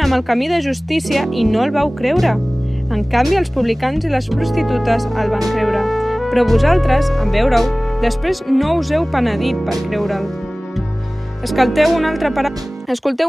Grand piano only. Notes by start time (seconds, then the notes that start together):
1.05 G#3 B3
1.10 D4 E4
1.16 F#4
2.14 C#4 E4 G#4
4.27 A3 B3
4.33 C#4 E4
4.39 B4
6.48 C#4 D#4 A4
9.31 F#3 C#4
9.37 D#4 F4
9.43 A#4
11.49 G#3 C4 D#4 F#4
11.54 A#4